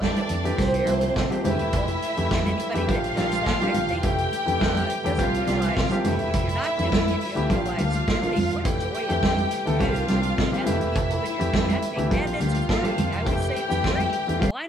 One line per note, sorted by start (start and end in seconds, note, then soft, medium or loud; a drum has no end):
0.00 0.44 E3 medium
0.00 0.44 A3 medium
0.00 0.45 D4 medium
0.00 0.56 D4 medium
0.00 0.45 G4 medium
0.00 0.56 D5 medium
0.00 kick loud
0.00 snare medium
0.00 muted conga soft
0.00 high conga medium
0.15 closed hi-hat soft
0.15 high conga medium
0.29 0.51 F2 medium
0.29 closed hi-hat medium
0.29 muted conga soft
0.44 0.58 E3 medium
0.44 0.58 A3 medium
0.44 0.58 D4 medium
0.44 0.57 G4 loud
0.44 closed hi-hat soft
0.44 low conga medium
0.57 0.80 C2 loud
0.57 0.81 F3 medium
0.57 0.81 A#3 medium
0.57 1.43 C4 medium
0.57 0.82 C4 medium
0.57 0.82 G4 loud
0.57 1.43 C5 medium
0.57 kick loud
0.57 closed hi-hat medium
0.57 muted conga soft
0.74 closed hi-hat soft
0.85 1.08 C2 loud
0.85 1.21 F3 medium
0.85 1.21 A#3 medium
0.85 1.22 C4 medium
0.85 1.22 E4 medium
0.85 closed hi-hat medium
0.85 muted conga soft
1.01 closed hi-hat medium
1.01 high conga soft
1.16 1.27 C3 loud
1.16 kick medium
1.16 snare medium
1.16 muted conga soft
1.30 1.44 F3 medium
1.30 1.44 A#3 medium
1.30 1.44 C4 medium
1.30 1.44 G4 medium
1.30 closed hi-hat soft
1.30 low conga medium
1.44 1.56 F1 medium
1.44 2.02 E3 medium
1.44 1.51 G#3 medium
1.44 2.03 D4 medium
1.44 2.86 E4 medium
1.44 2.03 G4 medium
1.44 2.86 E5 medium
1.44 closed hi-hat medium
1.44 high conga medium
1.44 low conga medium
1.50 2.05 A3 medium
1.59 1.74 E1 medium
1.59 closed hi-hat soft
1.73 1.95 F1 loud
1.73 kick loud
1.73 closed hi-hat medium
1.88 closed hi-hat soft
2.02 closed hi-hat medium
2.16 2.28 F2 medium
2.16 2.63 E3 medium
2.16 2.63 A3 medium
2.16 2.63 D4 medium
2.16 2.63 G4 medium
2.16 closed hi-hat soft
2.31 2.52 F2 loud
2.31 kick loud
2.31 snare loud
2.31 muted conga soft
2.31 high conga medium
2.45 closed hi-hat soft
2.45 high conga medium
2.59 closed hi-hat medium
2.59 muted conga soft
2.74 2.85 F2 medium
2.74 2.88 E3 medium
2.74 2.88 A3 medium
2.74 2.86 D4 medium
2.74 2.87 G4 loud
2.74 closed hi-hat soft
2.74 low conga medium
2.87 3.10 A#1 loud
2.87 3.11 F3 medium
2.87 3.11 A#3 medium
2.87 3.12 D4 medium
2.87 4.02 F4 medium
2.87 3.12 G4 medium
2.87 4.02 F5 loud
2.87 kick loud
2.87 closed hi-hat medium
3.04 closed hi-hat soft
3.17 3.39 A#1 loud
3.17 3.52 F3 medium
3.17 3.52 A#3 medium
3.17 3.52 D4 medium
3.17 3.53 G4 medium
3.17 snare soft
3.17 closed hi-hat medium
3.17 muted conga soft
3.32 closed hi-hat medium
3.32 high conga medium
3.46 3.58 A#2 medium
3.46 kick loud
3.46 snare medium
3.46 muted conga soft
3.61 3.96 F3 medium
3.61 3.96 A#3 medium
3.61 3.96 D4 medium
3.61 3.97 G4 medium
3.61 closed hi-hat soft
3.61 low conga medium
3.74 3.86 A#1 medium
3.74 closed hi-hat medium
3.74 muted conga soft
3.74 high conga medium
3.74 low conga medium
3.89 4.00 E1 medium
3.89 closed hi-hat soft
4.03 4.25 F1 loud
4.03 4.38 E3 medium
4.03 4.38 A3 medium
4.03 4.39 D4 medium
4.03 5.17 G4 medium
4.03 4.39 G4 medium
4.03 5.17 G5 medium
4.03 kick loud
4.03 closed hi-hat medium
4.03 muted conga soft
4.18 closed hi-hat soft
4.31 closed hi-hat medium
4.31 muted conga soft
4.46 4.58 F2 medium
4.46 4.93 E3 medium
4.46 4.93 A3 medium
4.46 4.93 D4 medium
4.46 4.93 G4 medium
4.46 closed hi-hat soft
4.61 4.83 F2 loud
4.61 kick loud
4.61 snare loud
4.61 high conga medium
4.75 closed hi-hat soft
4.75 high conga medium
4.89 closed hi-hat medium
4.89 muted conga soft
5.04 5.19 E2 medium
5.04 5.18 E3 medium
5.04 5.19 A3 medium
5.04 5.19 D4 medium
5.04 5.17 G4 loud
5.04 closed hi-hat soft
5.04 low conga medium
5.17 5.40 C2 medium
5.17 5.42 F3 medium
5.17 5.42 A#3 medium
5.17 5.42 C4 medium
5.17 6.04 F4 medium
5.17 5.42 G4 loud
5.17 6.04 F5 medium
5.17 kick loud
5.17 closed hi-hat medium
5.34 closed hi-hat soft
5.46 5.69 C2 loud
5.46 5.82 F3 medium
5.46 5.83 A#3 medium
5.46 5.83 C4 medium
5.46 5.83 G4 medium
5.46 snare soft
5.46 closed hi-hat medium
5.46 muted conga soft
5.62 closed hi-hat medium
5.62 high conga medium
5.76 5.88 C3 medium
5.76 kick loud
5.76 snare medium
5.76 muted conga soft
5.90 6.05 F3 medium
5.90 6.05 A#3 medium
5.90 6.05 C4 medium
5.90 6.05 G4 loud
5.90 closed hi-hat soft
5.90 low conga medium
6.04 6.17 F1 medium
6.04 6.63 E3 medium
6.04 6.64 A3 medium
6.04 6.64 D4 medium
6.04 7.47 E4 medium
6.04 6.64 G4 medium
6.04 7.47 E5 loud
6.04 closed hi-hat medium
6.04 high conga medium
6.04 low conga medium
6.19 6.31 E1 medium
6.19 closed hi-hat soft
6.34 6.56 F1 loud
6.34 kick loud
6.34 closed hi-hat medium
6.34 muted conga soft
6.49 closed hi-hat soft
6.63 closed hi-hat soft
6.77 6.89 F2 medium
6.77 7.24 E3 medium
6.77 7.24 A3 medium
6.77 7.24 D4 medium
6.77 7.24 E4 medium
6.77 closed hi-hat soft
6.92 7.14 F2 medium
6.92 kick loud
6.92 snare loud
6.92 muted conga soft
6.92 high conga medium
7.07 closed hi-hat soft
7.07 high conga medium
7.20 open hi-hat medium
7.20 muted conga soft
7.35 7.47 D2 medium
7.35 7.49 E3 medium
7.35 7.49 A3 medium
7.35 7.48 D4 medium
7.35 7.49 G4 loud
7.35 closed hi-hat soft
7.35 low conga medium
7.49 7.71 A#1 loud
7.49 7.73 F3 medium
7.49 7.73 A#3 medium
7.49 7.73 D4 medium
7.49 8.63 F4 medium
7.49 7.74 G4 medium
7.49 8.63 F5 medium
7.49 kick loud
7.49 closed hi-hat medium
7.49 muted conga soft
7.65 closed hi-hat soft
7.77 8.00 D2 medium
7.77 8.13 F3 medium
7.77 8.13 A#3 medium
7.77 8.13 D4 medium
7.77 8.13 G4 medium
7.77 closed hi-hat medium
7.93 closed hi-hat soft
7.93 high conga soft
8.07 8.19 A#2 loud
8.07 kick loud
8.07 snare medium
8.07 muted conga soft
8.21 8.56 F3 medium
8.21 8.56 A#3 medium
8.21 8.57 D4 medium
8.21 8.57 F4 medium
8.21 closed hi-hat soft
8.21 low conga medium
8.36 8.48 F2 medium
8.36 open hi-hat medium
8.36 muted conga soft
8.36 high conga medium
8.36 low conga medium
8.51 8.66 E1 medium
8.51 closed hi-hat soft
8.64 8.86 F1 medium
8.64 9.00 E3 medium
8.64 9.00 A3 medium
8.64 9.00 D4 medium
8.64 9.78 G4 medium
8.64 9.00 G4 medium
8.64 9.78 G5 medium
8.64 kick loud
8.64 closed hi-hat medium
8.64 muted conga soft
8.80 closed hi-hat soft
8.94 closed hi-hat medium
9.08 9.20 F2 medium
9.08 9.54 E3 medium
9.08 9.55 A3 medium
9.08 9.55 D4 medium
9.08 9.55 G4 medium
9.08 closed hi-hat soft
9.23 9.44 F2 loud
9.23 kick loud
9.23 snare loud
9.23 muted conga soft
9.23 high conga medium
9.37 closed hi-hat soft
9.37 high conga medium
9.51 closed hi-hat medium
9.51 muted conga soft
9.65 9.77 D2 medium
9.65 9.80 E3 medium
9.65 9.80 A3 medium
9.65 9.80 D4 medium
9.65 9.80 A4 loud
9.65 closed hi-hat soft
9.65 low conga medium
9.79 10.02 C2 medium
9.79 10.03 F3 medium
9.79 10.03 A#3 medium
9.79 10.04 C4 medium
9.79 10.65 F4 medium
9.79 10.04 G4 loud
9.79 10.65 F5 medium
9.79 kick loud
9.79 closed hi-hat medium
9.79 muted conga soft
9.96 closed hi-hat soft
10.07 10.31 C2 medium
10.07 10.43 F3 medium
10.07 10.44 A#3 medium
10.07 10.44 C4 medium
10.07 10.44 D4 medium
10.07 snare soft
10.07 closed hi-hat medium
10.07 muted conga soft
10.23 closed hi-hat medium
10.23 high conga medium
10.38 10.50 C3 loud
10.38 kick loud
10.38 snare medium
10.38 muted conga soft
10.51 10.66 F3 medium
10.51 10.66 A#3 medium
10.51 10.66 C4 medium
10.51 10.65 G4 medium
10.51 closed hi-hat soft
10.51 low conga medium
10.64 10.79 F1 medium
10.64 11.24 E3 medium
10.64 11.24 A3 medium
10.64 11.24 D4 medium
10.64 12.08 E4 medium
10.64 11.25 G4 medium
10.64 12.08 E5 medium
10.64 closed hi-hat medium
10.64 high conga medium
10.64 low conga medium
10.81 10.93 E1 medium
10.81 closed hi-hat soft
10.96 11.17 F1 loud
10.96 kick loud
10.96 closed hi-hat medium
11.10 closed hi-hat soft
11.25 closed hi-hat medium
11.25 muted conga soft
11.38 11.50 F2 medium
11.38 11.85 E3 medium
11.38 11.85 A3 medium
11.38 11.85 D4 medium
11.38 11.86 G4 loud
11.38 closed hi-hat soft
11.54 11.75 F2 loud
11.54 kick loud
11.54 snare loud
11.54 high conga medium
11.69 closed hi-hat soft
11.69 high conga medium
11.82 closed hi-hat medium
11.82 muted conga soft
11.96 12.08 D2 medium
11.96 12.10 E3 medium
11.96 12.10 A3 medium
11.96 12.08 D4 medium
11.96 12.09 G4 loud
11.96 closed hi-hat soft
11.96 low conga medium
12.09 12.33 A#1 loud
12.09 12.34 F3 medium
12.09 12.34 A#3 medium
12.09 12.34 D4 medium
12.09 13.24 F4 medium
12.09 12.34 G4 medium
12.09 13.24 F5 medium
12.09 kick loud
12.09 closed hi-hat medium
12.09 muted conga soft
12.27 closed hi-hat soft
12.39 12.61 D2 medium
12.39 12.74 F3 medium
12.39 12.75 A#3 medium
12.39 12.75 D4 medium
12.39 12.75 G4 medium
12.39 closed hi-hat medium
12.39 muted conga soft
12.55 closed hi-hat soft
12.55 high conga medium
12.69 12.80 A#2 loud
12.69 kick loud
12.69 snare loud
12.69 muted conga soft
12.82 13.18 F3 medium
12.82 13.18 A#3 medium
12.82 13.18 D4 medium
12.82 13.18 G4 medium
12.82 closed hi-hat soft
12.82 low conga medium
12.98 13.09 F2 medium
12.98 closed hi-hat medium
12.98 muted conga soft
12.98 high conga medium
12.98 low conga medium
13.12 13.23 E1 loud
13.12 closed hi-hat soft
13.25 13.48 F1 loud
13.25 13.61 E3 medium
13.25 13.61 A3 medium
13.25 13.61 D4 medium
13.25 14.39 G4 medium
13.25 13.61 G4 medium
13.25 14.39 G5 medium
13.25 kick loud
13.25 closed hi-hat medium
13.42 closed hi-hat soft
13.56 closed hi-hat medium
13.56 muted conga soft
13.69 13.81 F2 medium
13.69 14.15 E3 medium
13.69 14.16 A3 medium
13.69 14.16 D4 medium
13.69 14.16 G4 loud
13.69 closed hi-hat soft
13.84 14.06 F2 loud
13.84 kick loud
13.84 snare loud
13.84 muted conga soft
13.84 high conga medium
13.99 closed hi-hat soft
13.99 high conga medium
14.13 closed hi-hat soft
14.13 muted conga soft
14.27 14.38 E2 medium
14.27 14.41 E3 medium
14.27 14.41 A3 medium
14.27 14.41 D4 medium
14.27 14.40 G4 medium
14.27 closed hi-hat soft
14.27 low conga medium
14.40 14.51 C2 loud
14.40 14.51 F3 medium
14.40 14.51 A#3 medium
14.40 14.51 C4 medium
14.40 14.51 F4 medium
14.40 14.51 G4 loud
14.40 14.51 F5 medium
14.40 kick loud
14.40 closed hi-hat medium
14.40 muted conga soft